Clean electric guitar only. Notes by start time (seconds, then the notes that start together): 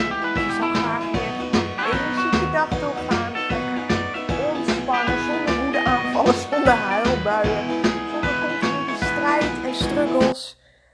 0.11 G4
0.24 B4
0.37 E5
0.50 G4
0.62 E4
1.78 A4 C#5
1.91 D#4 B4
2.17 F#4
3.35 A4
3.50 B4
3.89 D5
4.14 E5
4.94 G4
5.07 B4
5.48 D5
5.74 D#5
6.53 A4
6.66 B4
6.91 D5
7.05 B4
7.84 G#4
8.23 B4
8.62 C#5
8.89 C#5
9.02 B4